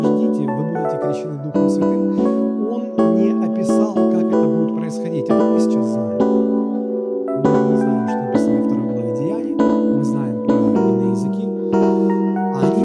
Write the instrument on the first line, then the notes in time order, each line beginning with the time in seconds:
fm electric piano
0.03 A3 D4 F#4 B4
0.48 C#5 A5
0.75 A4 F#5
0.85 E5
1.02 F#4 D5
1.54 G3 D4 E4 B4
1.81 G3 D4 E4 B4
2.18 A3 C#4 F#4 B4
2.25 C#5
2.98 A3 E4 G4 C#5
3.69 A3 E4 G4 C#5
3.96 A3 E4 F#4 C#5
4.32 A3 E4 G4 B4
5.30 A3 E4 G4 D5
5.39 A3 E4 G4 B4
6.20 A3 C#4 F#4 G4 B4
7.28 E5
7.44 A3 C#4 F#4 G4 B4
7.54 A3 C#4 F#4 G4 B4 F#5
7.81 G5
8.08 A5
8.34 A3 C#4 D4 E4 B4 B5
9.59 A3 C#4 D4 E4 B4
9.68 A3 C#4 D4 E4 B4
10.48 A3 C#4 D4 E4 B4
10.75 G3 E4 F#4 A#4
11.73 G3 E4 F#4 A#4
11.82 G3 E4 F#4 A#4
12.10 A#5
12.36 F#5
12.62 G3 E4 F#4 A#4 E5